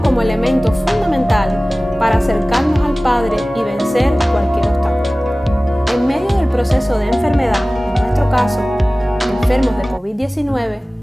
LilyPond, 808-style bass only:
\new Staff \with { instrumentName = "808-style bass" } { \clef bass \time 4/4 \key gis \dorian \tempo 4 = 72 dis,,8. dis,,8. dis,,4 dis,,8 dis,16 dis,,8. | r8. cis,16 cis,8 cis,4 cis,8 r8 cis,8 | gis,,8 dis,16 gis,,8. gis,,8 r8 gis,,8. gis,,8. | }